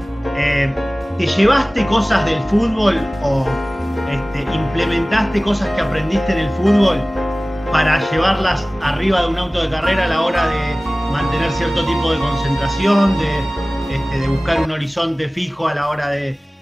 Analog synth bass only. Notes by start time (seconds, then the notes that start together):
0.08 A#1
0.42 A#1
0.75 A#1
1.10 F2
1.43 G1
1.77 G#1
2.45 G#1
2.78 G#1
3.12 G#1
3.45 G#1
3.79 D#2
4.13 G1
4.47 G#1
5.14 G#1
5.47 G#1
5.80 G#1
6.14 G#1
6.47 D#2
6.81 G1
7.15 G#1
8.16 G#1
8.50 G#1
8.84 G#1
9.18 G#1
9.51 G#1
9.85 A#1
10.36 A#1
10.52 A#1
10.86 A#1
11.20 A#1
11.54 A#1
11.88 C#2
12.21 A1
12.55 A#1
13.06 A#1
13.22 A#1
13.56 A#1
13.91 A#1
14.24 A#1
14.57 C#2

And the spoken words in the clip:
Eh, ¿Te llevaste cosas del fútbol o este, implementaste cosas que aprendiste en el fútbol para llevarlas arriba de un auto de carrera a la hora de mantener cierto tipo de concentración, de, este, buscar un horizonte fijo a la hora de,